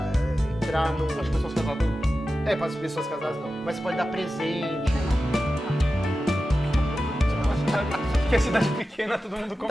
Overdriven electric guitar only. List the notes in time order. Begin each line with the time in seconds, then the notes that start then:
4.86 D3 F#3 A3 D4
5.09 F#3 A3 D4
5.33 D3 F#3 A3 D4
5.57 D3 F#3 A3 D4
5.80 D3 F#3 A3 D4
6.04 F#3 A3 D4
6.28 D3 F#3 A3 D4
6.51 F#3 A3 D4
6.73 D3 F#3 A3 D4
6.97 F#3 A3 D4
7.20 D3 F#3 A3 D4
7.44 F#3 A3 D4
7.67 D3 F#3 A3 D4
7.90 D3 F#3 A3 D4
8.14 D3 F#3 A3 D4
8.38 F#3 A3 D4
8.61 D3 F#3 A3 D4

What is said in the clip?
eh, entrar num. Acho que pessoas casadas não. É, para as pessoas casadas não. Mas você pode dar presente. Por que não? Ah, Qual o problema de é uma cidade... Porque é cidade pequena, todo mundo comenta.